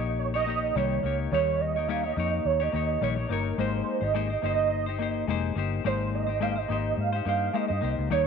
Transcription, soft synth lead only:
Already playing: D#5
0.19 C#5
0.35 D#5
0.76 C#5
1.32 C#5
1.60 D#5
1.88 F5
2.04 D#5
2.45 C#5
2.62 D#5
3.02 C#5
3.30 A#4
3.59 C5
4.03 D#5
4.44 D#5
5.86 C5
6.15 D#5
6.42 F5
6.57 D#5
6.99 F5
7.28 F5
7.56 D#5
8.12 C#5

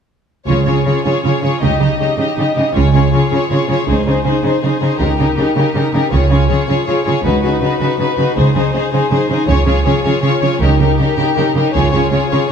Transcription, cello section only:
0.49 C#3
0.67 C#3
0.86 C#3
1.05 C#3
1.24 C#3
1.43 C#3
1.62 C#3
1.81 C#3
2.00 C#3
2.18 C#3
2.38 C#3
2.57 C#3
2.75 C#3
2.94 C#3
3.13 C#3
3.31 C#3
3.51 C#3
3.70 C#3
3.88 C#3
4.07 C#3
4.25 C#3
4.43 C#3
4.63 C#3
4.82 C#3
5.00 C#3
5.18 C#3
5.37 C#3
5.57 C#3
5.75 C#3
5.93 C#3
6.12 C#3
6.30 C#3
6.50 C#3
6.69 C#3
6.88 C#3
7.07 C#3
7.25 C#3
7.44 C#3
7.62 C#3
7.81 C#3
7.99 C#3
8.17 C#3
8.36 C#3
8.55 C#3
8.74 C#3
8.92 C#3
9.12 C#3
9.30 C#3
9.49 C#3
9.67 C#3
9.86 C#3
10.05 C#3
10.23 C#3
10.42 C#3
10.61 C#3
10.80 C#3
10.99 C#3
11.18 C#3
11.37 C#3
11.56 C#3
11.75 C#3
11.94 C#3
12.12 C#3
12.32 C#3

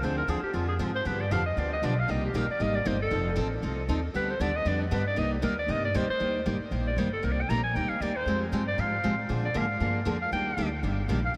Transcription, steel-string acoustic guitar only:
0.03 D3 F3 C4 D4 G#4
0.28 D3 F3 C4 D4 G#4
0.54 D3 F3 C4 D4 G#4
0.79 D3 F3 C4 D4 G#4
1.05 D3 F3 B3 D4 G4
1.31 D3 F3 B3 D4 G4
1.57 D3 F3 B3 D4 G4
1.83 D3 F3 B3 D4 G4
2.08 C3 G3 A#3 D#4 G4
2.34 C3 G3 A#3 D#4 G4
2.60 C3 G3 A#3 D#4 G4
2.85 C3 G3 A#3 D#4 G4
3.11 F3 C4 D#4 A4
3.36 F3 C4 D#4 A4
3.62 F3 C4 D#4 A4
3.89 F3 C4 D#4 A4
4.14 D3 G3 B3 D4 G4
4.40 D3 G3 B3 D4 G4
4.65 D3 G3 B3 D4 G4
4.91 D3 G3 B3 D4 G4
5.16 C3 G3 A#3 D#4 G4
5.42 C3 G3 A#3 D#4 G4
5.68 C3 G3 A#3 D#4 G4
5.94 C3 G3 A#3 D#4 G4
6.20 D#3 G3 A#3 D#4 G4
6.46 D#3 G3 A#3 D#4 G4
6.71 D#3 G3 A#3 D#4 G4
6.98 D#3 G3 A#3 D#4 G4
7.23 C3 G3 A#3 D#4 G4
7.50 C3 G3 A#3 D#4 G4
7.76 C3 G3 A#3 D#4 G4
8.02 C3 G3 A#3 D#4 G4
8.27 F3 G#3 C4 G4
8.52 F3 G#3 C4 G4
8.78 F3 G#3 C4 G4
9.04 F3 G#3 C4 G4
9.29 D3 F3 A#3 D4 G#4
9.54 D3 F3 A#3 D4 G#4
9.80 D3 F3 A#3 D4 G#4
10.05 D3 F3 A#3 D4 G#4
10.32 D#3 G3 A#3 D4 G4
10.58 D#3 G3 A#3 D4 G4
10.83 D#3 G3 A#3 D4 G4
11.09 D#3 G3 A#3 D4 G4
11.34 C3 G3

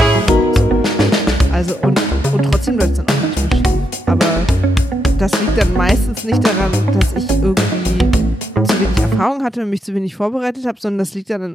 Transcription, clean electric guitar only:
0.00 muted clean electric guitar stroke
0.15 F#3
0.28 G#3
0.43 muted clean electric guitar stroke
0.71 B3
0.84 muted clean electric guitar stroke
0.99 C#4
1.12 D#4
1.40 C#4
1.68 muted clean electric guitar stroke
1.83 B3
1.96 D#4
2.24 muted clean electric guitar stroke
2.39 C#4
2.52 muted clean electric guitar stroke
2.67 B3
2.81 C#4
3.23 D#4
3.37 muted clean electric guitar stroke
3.51 B3
3.65 F#4
3.93 muted clean electric guitar stroke
4.07 B3
4.21 D#4
4.49 muted clean electric guitar stroke
4.64 C#4
4.77 muted clean electric guitar stroke
4.92 B3
5.05 C#4
5.48 D#4
5.61 muted clean electric guitar stroke
5.76 B3
5.89 G#3
6.17 muted clean electric guitar stroke
6.32 B3
6.45 D#4
6.73 muted clean electric guitar stroke
6.88 C#4
7.01 muted clean electric guitar stroke
7.16 B3
7.29 C#4
7.72 D#4
7.85 muted clean electric guitar stroke
8.00 B3
8.13 A3
8.41 muted clean electric guitar stroke
8.56 G#3
8.69 B3
8.97 muted clean electric guitar stroke
9.12 A3

